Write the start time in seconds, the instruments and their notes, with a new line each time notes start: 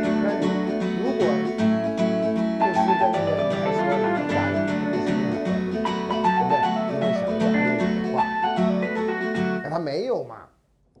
Already playing: clean electric guitar D4
0.03 steel-string acoustic guitar D3 F#3 A3 B3 F#4
0.28 steel-string acoustic guitar A3 B3 F#4
0.42 steel-string acoustic guitar D3 F#3 A3 B3 F#4
0.67 steel-string acoustic guitar A3 B3 F#4
0.80 steel-string acoustic guitar F#3 A3 B3 F#4
1.05 steel-string acoustic guitar A3 B3 F#4
1.20 steel-string acoustic guitar D3 F#3 A3 B3 F#4
1.45 steel-string acoustic guitar A3 B3 F#4
1.58 steel-string acoustic guitar A2 F#3 A3 C#4 E4
1.84 steel-string acoustic guitar A3 C#4 E4
1.97 steel-string acoustic guitar A2 F#3 A3 C#4 E4
2.22 steel-string acoustic guitar A3 C#4 E4
2.36 steel-string acoustic guitar F#3 A3 C#4 E4
2.60 steel-string acoustic guitar A3 C#4 E4, clean electric guitar A5
2.73 steel-string acoustic guitar A2 F#3 A3 C#4 E4, clean electric guitar G5
2.88 clean electric guitar A5
2.99 steel-string acoustic guitar A3 C#4 E4, clean electric guitar G5
3.13 steel-string acoustic guitar G2 D3 E3 G3 B3 E4, clean electric guitar D5
3.27 clean electric guitar D5
3.37 steel-string acoustic guitar E3 G3 B3 E4, clean electric guitar D5
3.50 steel-string acoustic guitar G2 D3 E3 G3 B3 E4, clean electric guitar D5
3.66 clean electric guitar A4
3.76 steel-string acoustic guitar E3 G3 B3 E4, clean electric guitar F4
3.90 steel-string acoustic guitar E3 G3 B3 E4, clean electric guitar A4
4.04 clean electric guitar F4
4.15 steel-string acoustic guitar E3 G3 B3 E4, clean electric guitar D4
4.29 steel-string acoustic guitar G2 D3 E3 G3 B3 E4, clean electric guitar D4
4.54 steel-string acoustic guitar E3 G3 B3 E4
4.67 steel-string acoustic guitar D3 F#3 A3 B3 F#4
4.93 steel-string acoustic guitar A3 B3 F#4
5.06 steel-string acoustic guitar D3 F#3 A3 B3 F#4
5.31 steel-string acoustic guitar A3 B3 F#4
5.45 steel-string acoustic guitar F#3 A3 B3 F#4
5.71 steel-string acoustic guitar A3 B3 F#4
5.85 steel-string acoustic guitar D3 F#3 A3 B3 F#4, clean electric guitar B5
6.10 steel-string acoustic guitar A3 B3 F#4, clean electric guitar B5
6.24 steel-string acoustic guitar D3 F#3 A3 B3 F#4, clean electric guitar A5
6.37 clean electric guitar F#5
6.49 steel-string acoustic guitar A3 B3 F#4, clean electric guitar A5
6.63 steel-string acoustic guitar D3 F#3 A3 B3 F#4, clean electric guitar F#5
6.76 clean electric guitar E5
6.88 steel-string acoustic guitar A3 B3 F#4, clean electric guitar D5
7.01 steel-string acoustic guitar F#3 A3 B3 F#4, clean electric guitar E5
7.16 clean electric guitar D5
7.26 steel-string acoustic guitar A3 B3 F#4, clean electric guitar B4
7.40 steel-string acoustic guitar D3 F#3 A3 B3 F#4, clean electric guitar A4
7.54 clean electric guitar D4
7.65 steel-string acoustic guitar A3 B3 F#4
7.79 steel-string acoustic guitar D3 F#3 A3 B3 F#4
8.04 steel-string acoustic guitar A3 B3 F#4
8.17 steel-string acoustic guitar F#3 A3 B3 F#4, clean electric guitar A5
8.42 steel-string acoustic guitar A3 B3 F#4, clean electric guitar F#5
8.56 steel-string acoustic guitar D3 F#3 A3 B3 F#4, clean electric guitar E5
8.70 clean electric guitar D5
8.82 steel-string acoustic guitar A3 B3 F#4, clean electric guitar B4
8.95 steel-string acoustic guitar F#3 A3 B3 F#4, clean electric guitar A4
9.08 clean electric guitar F#4
9.21 steel-string acoustic guitar A3 B3 F#4
9.35 steel-string acoustic guitar D3 F#3 A3 B3 F#4, clean electric guitar F#4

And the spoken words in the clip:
那你如果牧师跟那个女孩说了，女孩不答应，那牧师一定会回来给你回报嘛，对不对？一定会想一个安慰你的话嘛。那他没有嘛？